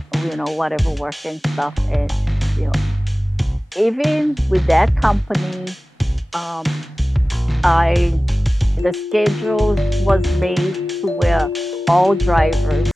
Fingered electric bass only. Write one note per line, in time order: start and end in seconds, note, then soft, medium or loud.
0.79 0.94 G1 medium
1.77 2.06 G1 medium
2.09 3.37 G1 medium
3.40 3.55 C2 medium
4.38 5.00 C2 medium
5.03 5.18 G1 medium
6.01 6.16 C2 medium
6.99 7.27 C2 medium
7.31 7.60 A#1 medium
7.64 8.26 C2 medium
8.29 8.44 G1 loud
8.61 8.77 G1 medium
9.59 10.21 G1 medium
10.24 10.40 D2 medium
11.22 11.38 G1 medium
12.20 12.49 G1 medium
12.52 12.91 G1 medium